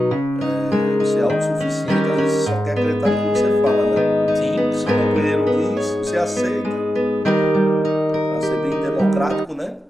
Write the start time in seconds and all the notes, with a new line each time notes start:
Already playing: F#3 D#4 F#4
0.11 C#3
0.41 D#4
0.72 G#3 A#4
1.00 D#4
1.30 D#3
1.60 C#4
1.88 D#3 G3 C#4 G4 A#4
2.18 C#4
2.46 G#2
2.76 B3
3.05 G#3 G#4
3.35 B3
3.66 D#4
3.96 D#3 B3
4.28 D#4
4.57 B3
4.86 G#2 G#3 B3 D#4 A#4
5.16 G#3
5.47 B3
5.77 C#5
6.07 D#4
6.36 B3
6.65 G#3
6.95 B3
7.25 D#3 G3 D#4 G4 A#4
7.55 G3
7.85 D#4
8.14 A#4
8.43 G4
8.72 D#4
8.99 G3
9.30 D#4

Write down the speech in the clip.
é, você é autossuficiente, às vezes você só quer acreditar no que você fala, né? Sim. o que seu companheiro diz, você aceita para ser bem democrático, né?